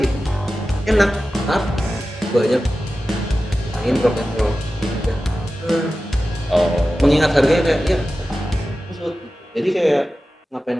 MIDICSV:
0, 0, Header, 1, 3, 480
1, 0, Start_track
1, 0, Tempo, 435414
1, 36, Time_signature, 4, 2, 24, 8
1, 11511, End_track
2, 0, Start_track
2, 0, Title_t, "Fingered electric bass"
2, 0, Program_c, 0, 33
2, 43, Note_on_c, 0, 31, 87
2, 255, Note_off_c, 0, 31, 0
2, 285, Note_on_c, 0, 31, 105
2, 711, Note_off_c, 0, 31, 0
2, 761, Note_on_c, 0, 31, 88
2, 866, Note_off_c, 0, 31, 0
2, 998, Note_on_c, 0, 33, 98
2, 1212, Note_off_c, 0, 33, 0
2, 1235, Note_on_c, 0, 37, 86
2, 1451, Note_off_c, 0, 37, 0
2, 1464, Note_on_c, 0, 35, 86
2, 1685, Note_off_c, 0, 35, 0
2, 1707, Note_on_c, 0, 33, 87
2, 1927, Note_off_c, 0, 33, 0
2, 1966, Note_on_c, 0, 33, 98
2, 2177, Note_off_c, 0, 33, 0
2, 2926, Note_on_c, 0, 33, 84
2, 3566, Note_off_c, 0, 33, 0
2, 3641, Note_on_c, 0, 33, 90
2, 3746, Note_off_c, 0, 33, 0
2, 3884, Note_on_c, 0, 33, 92
2, 4095, Note_off_c, 0, 33, 0
2, 4114, Note_on_c, 0, 33, 97
2, 4760, Note_off_c, 0, 33, 0
2, 4837, Note_on_c, 0, 33, 93
2, 5482, Note_off_c, 0, 33, 0
2, 5554, Note_on_c, 0, 30, 93
2, 5770, Note_off_c, 0, 30, 0
2, 5801, Note_on_c, 0, 33, 109
2, 6013, Note_off_c, 0, 33, 0
2, 6751, Note_on_c, 0, 33, 86
2, 7398, Note_off_c, 0, 33, 0
2, 7473, Note_on_c, 0, 33, 94
2, 7581, Note_off_c, 0, 33, 0
2, 7711, Note_on_c, 0, 33, 93
2, 7928, Note_off_c, 0, 33, 0
2, 7955, Note_on_c, 0, 33, 92
2, 8601, Note_off_c, 0, 33, 0
2, 8668, Note_on_c, 0, 33, 84
2, 8886, Note_off_c, 0, 33, 0
2, 8910, Note_on_c, 0, 28, 82
2, 9128, Note_off_c, 0, 28, 0
2, 9147, Note_on_c, 0, 30, 81
2, 9367, Note_off_c, 0, 30, 0
2, 9399, Note_on_c, 0, 33, 98
2, 9620, Note_off_c, 0, 33, 0
2, 11511, End_track
3, 0, Start_track
3, 0, Title_t, "Drums"
3, 40, Note_on_c, 9, 36, 114
3, 43, Note_on_c, 9, 51, 92
3, 150, Note_off_c, 9, 36, 0
3, 154, Note_off_c, 9, 51, 0
3, 282, Note_on_c, 9, 36, 88
3, 291, Note_on_c, 9, 51, 68
3, 392, Note_off_c, 9, 36, 0
3, 401, Note_off_c, 9, 51, 0
3, 530, Note_on_c, 9, 51, 94
3, 531, Note_on_c, 9, 38, 105
3, 640, Note_off_c, 9, 51, 0
3, 641, Note_off_c, 9, 38, 0
3, 763, Note_on_c, 9, 36, 94
3, 773, Note_on_c, 9, 51, 82
3, 873, Note_off_c, 9, 36, 0
3, 883, Note_off_c, 9, 51, 0
3, 1004, Note_on_c, 9, 36, 87
3, 1009, Note_on_c, 9, 51, 101
3, 1114, Note_off_c, 9, 36, 0
3, 1119, Note_off_c, 9, 51, 0
3, 1253, Note_on_c, 9, 51, 76
3, 1363, Note_off_c, 9, 51, 0
3, 1486, Note_on_c, 9, 51, 93
3, 1488, Note_on_c, 9, 38, 102
3, 1597, Note_off_c, 9, 51, 0
3, 1598, Note_off_c, 9, 38, 0
3, 1736, Note_on_c, 9, 38, 57
3, 1847, Note_off_c, 9, 38, 0
3, 1852, Note_on_c, 9, 43, 81
3, 1962, Note_off_c, 9, 43, 0
3, 1966, Note_on_c, 9, 36, 116
3, 1970, Note_on_c, 9, 49, 124
3, 2076, Note_off_c, 9, 36, 0
3, 2081, Note_off_c, 9, 49, 0
3, 2210, Note_on_c, 9, 51, 73
3, 2321, Note_off_c, 9, 51, 0
3, 2446, Note_on_c, 9, 51, 96
3, 2447, Note_on_c, 9, 38, 114
3, 2556, Note_off_c, 9, 51, 0
3, 2557, Note_off_c, 9, 38, 0
3, 2682, Note_on_c, 9, 51, 75
3, 2792, Note_off_c, 9, 51, 0
3, 2922, Note_on_c, 9, 51, 90
3, 2924, Note_on_c, 9, 36, 118
3, 3032, Note_off_c, 9, 51, 0
3, 3035, Note_off_c, 9, 36, 0
3, 3161, Note_on_c, 9, 51, 70
3, 3271, Note_off_c, 9, 51, 0
3, 3406, Note_on_c, 9, 51, 100
3, 3407, Note_on_c, 9, 38, 98
3, 3516, Note_off_c, 9, 51, 0
3, 3517, Note_off_c, 9, 38, 0
3, 3643, Note_on_c, 9, 51, 68
3, 3645, Note_on_c, 9, 36, 83
3, 3753, Note_off_c, 9, 51, 0
3, 3755, Note_off_c, 9, 36, 0
3, 3881, Note_on_c, 9, 51, 100
3, 3885, Note_on_c, 9, 36, 108
3, 3991, Note_off_c, 9, 51, 0
3, 3995, Note_off_c, 9, 36, 0
3, 4120, Note_on_c, 9, 51, 75
3, 4230, Note_off_c, 9, 51, 0
3, 4359, Note_on_c, 9, 51, 98
3, 4360, Note_on_c, 9, 38, 108
3, 4469, Note_off_c, 9, 51, 0
3, 4471, Note_off_c, 9, 38, 0
3, 4594, Note_on_c, 9, 51, 83
3, 4704, Note_off_c, 9, 51, 0
3, 4838, Note_on_c, 9, 51, 102
3, 4842, Note_on_c, 9, 36, 107
3, 4949, Note_off_c, 9, 51, 0
3, 4952, Note_off_c, 9, 36, 0
3, 5079, Note_on_c, 9, 51, 79
3, 5189, Note_off_c, 9, 51, 0
3, 5318, Note_on_c, 9, 51, 101
3, 5319, Note_on_c, 9, 38, 102
3, 5428, Note_off_c, 9, 51, 0
3, 5429, Note_off_c, 9, 38, 0
3, 5557, Note_on_c, 9, 51, 67
3, 5559, Note_on_c, 9, 36, 85
3, 5667, Note_off_c, 9, 51, 0
3, 5669, Note_off_c, 9, 36, 0
3, 5796, Note_on_c, 9, 51, 102
3, 5798, Note_on_c, 9, 36, 122
3, 5906, Note_off_c, 9, 51, 0
3, 5908, Note_off_c, 9, 36, 0
3, 6033, Note_on_c, 9, 51, 76
3, 6143, Note_off_c, 9, 51, 0
3, 6275, Note_on_c, 9, 51, 92
3, 6276, Note_on_c, 9, 38, 115
3, 6386, Note_off_c, 9, 51, 0
3, 6387, Note_off_c, 9, 38, 0
3, 6518, Note_on_c, 9, 51, 75
3, 6628, Note_off_c, 9, 51, 0
3, 6752, Note_on_c, 9, 51, 99
3, 6757, Note_on_c, 9, 36, 110
3, 6862, Note_off_c, 9, 51, 0
3, 6867, Note_off_c, 9, 36, 0
3, 7000, Note_on_c, 9, 51, 73
3, 7110, Note_off_c, 9, 51, 0
3, 7237, Note_on_c, 9, 51, 91
3, 7238, Note_on_c, 9, 38, 99
3, 7347, Note_off_c, 9, 51, 0
3, 7348, Note_off_c, 9, 38, 0
3, 7476, Note_on_c, 9, 36, 79
3, 7477, Note_on_c, 9, 51, 60
3, 7586, Note_off_c, 9, 36, 0
3, 7588, Note_off_c, 9, 51, 0
3, 7716, Note_on_c, 9, 36, 118
3, 7716, Note_on_c, 9, 51, 101
3, 7826, Note_off_c, 9, 36, 0
3, 7826, Note_off_c, 9, 51, 0
3, 7960, Note_on_c, 9, 51, 72
3, 8070, Note_off_c, 9, 51, 0
3, 8195, Note_on_c, 9, 51, 102
3, 8196, Note_on_c, 9, 38, 112
3, 8305, Note_off_c, 9, 51, 0
3, 8306, Note_off_c, 9, 38, 0
3, 8433, Note_on_c, 9, 51, 81
3, 8543, Note_off_c, 9, 51, 0
3, 8674, Note_on_c, 9, 36, 120
3, 8674, Note_on_c, 9, 51, 101
3, 8784, Note_off_c, 9, 36, 0
3, 8784, Note_off_c, 9, 51, 0
3, 8911, Note_on_c, 9, 51, 80
3, 9021, Note_off_c, 9, 51, 0
3, 9160, Note_on_c, 9, 38, 60
3, 9270, Note_off_c, 9, 38, 0
3, 9396, Note_on_c, 9, 36, 99
3, 9396, Note_on_c, 9, 49, 88
3, 9506, Note_off_c, 9, 36, 0
3, 9507, Note_off_c, 9, 49, 0
3, 11511, End_track
0, 0, End_of_file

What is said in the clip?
gitu enak tapi gue ajak ya main rock and roll Hmm. agak eh, Oh. mengingat harganya kayak ya gitu jadi kayak ngapain